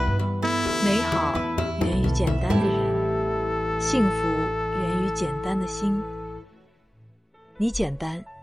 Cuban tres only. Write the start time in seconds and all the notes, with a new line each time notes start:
Already playing: B4
0.42 A4
0.89 E4
1.35 B4
1.58 E4
1.81 A4
2.27 E5
2.50 A3 E4 G4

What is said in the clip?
美好源于简单的人，幸福源于简单的心。你简单，